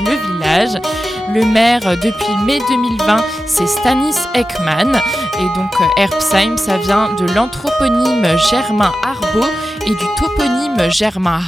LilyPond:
\new Staff \with { instrumentName = "Cuban tres" } { \time 4/4 \key ees \minor \tempo 4 = 154 ees'4 ges'4 ees'8 ges'4 bes'8 | \key aes \dorian r8 bes'8 ees''8 aes'4 ces''4 ees'8 | ees'4 aes'8 aes'4 f'4 ees''8~ | ees''8 bes'8 ees''8 aes'4 ces''4 ees'8 |
ees'4 aes'8 aes'4 f'4 ees''8~ | ees''8 bes'8 ees''8 aes'4 ces''4 ees'8 | ees'4 aes'8 aes'4 f'4 ees''8 | }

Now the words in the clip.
le village. Le maire euh, depuis mai 2020, c'est Stanis Ekman. Et donc euh, Erbsheim, ça vient de l'anthroponyme germain Arbo et du toponyme germain